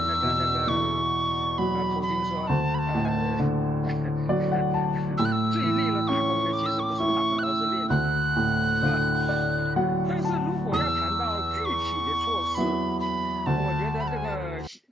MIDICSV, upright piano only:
0, 0, Header, 1, 2, 480
1, 0, Start_track
1, 0, Tempo, 904977
1, 1325, Time_signature, 3, 2, 24, 8
1, 4198, Tempo, 938967
1, 6118, Tempo, 890208
1, 7737, End_track
2, 0, Start_track
2, 0, Title_t, "Upright piano"
2, 0, Program_c, 0, 0
2, 0, Control_c, 0, 64, 127
2, 0, Note_on_c, 0, 40, 47
2, 119, Note_on_c, 0, 47, 35
2, 358, Note_on_c, 0, 52, 41
2, 842, Note_on_c, 0, 54, 41
2, 1066, Note_off_c, 0, 47, 0
2, 1301, Note_off_c, 0, 40, 0
2, 1301, Note_off_c, 0, 52, 0
2, 1308, Note_off_c, 0, 54, 0
2, 1323, Note_on_c, 0, 38, 51
2, 1331, Control_c, 0, 64, 0
2, 1426, Control_c, 0, 64, 127
2, 1563, Note_on_c, 0, 45, 38
2, 1801, Note_on_c, 0, 50, 46
2, 2276, Note_on_c, 0, 54, 46
2, 2277, Note_on_c, 0, 74, 58
2, 2387, Note_off_c, 0, 74, 0
2, 2396, Note_on_c, 0, 78, 51
2, 2494, Note_off_c, 0, 45, 0
2, 2506, Note_off_c, 0, 78, 0
2, 2515, Note_on_c, 0, 81, 52
2, 2729, Note_off_c, 0, 38, 0
2, 2729, Note_off_c, 0, 50, 0
2, 2734, Note_off_c, 0, 81, 0
2, 2735, Note_off_c, 0, 54, 0
2, 2754, Note_on_c, 0, 45, 56
2, 2758, Control_c, 0, 64, 0
2, 2839, Control_c, 0, 64, 127
2, 2988, Note_on_c, 0, 52, 42
2, 3232, Note_on_c, 0, 61, 44
2, 3713, Note_on_c, 0, 64, 44
2, 3934, Note_off_c, 0, 52, 0
2, 4178, Note_off_c, 0, 45, 0
2, 4178, Note_off_c, 0, 61, 0
2, 4183, Note_off_c, 0, 64, 0
2, 4191, Note_on_c, 0, 38, 55
2, 4205, Control_c, 0, 64, 0
2, 4284, Control_c, 0, 64, 127
2, 4428, Note_on_c, 0, 45, 40
2, 4665, Note_on_c, 0, 50, 42
2, 4900, Note_on_c, 0, 74, 45
2, 5131, Note_off_c, 0, 74, 0
2, 5142, Note_on_c, 0, 54, 44
2, 5143, Note_on_c, 0, 78, 50
2, 5376, Note_off_c, 0, 45, 0
2, 5376, Note_off_c, 0, 78, 0
2, 5390, Note_on_c, 0, 81, 44
2, 5617, Note_off_c, 0, 38, 0
2, 5619, Note_off_c, 0, 50, 0
2, 5619, Note_off_c, 0, 81, 0
2, 5621, Note_off_c, 0, 54, 0
2, 5633, Note_on_c, 0, 40, 46
2, 5648, Control_c, 0, 64, 0
2, 5728, Control_c, 0, 64, 127
2, 6605, Note_on_c, 0, 54, 33
2, 6605, Note_on_c, 0, 59, 31
2, 6608, Note_on_c, 0, 64, 39
2, 7060, Note_off_c, 0, 40, 0
2, 7070, Note_off_c, 0, 54, 0
2, 7070, Note_off_c, 0, 59, 0
2, 7071, Note_off_c, 0, 64, 0
2, 7086, Note_on_c, 0, 38, 51
2, 7093, Control_c, 0, 64, 0
2, 7178, Control_c, 0, 64, 127
2, 7737, Note_off_c, 0, 38, 0
2, 7737, End_track
0, 0, End_of_file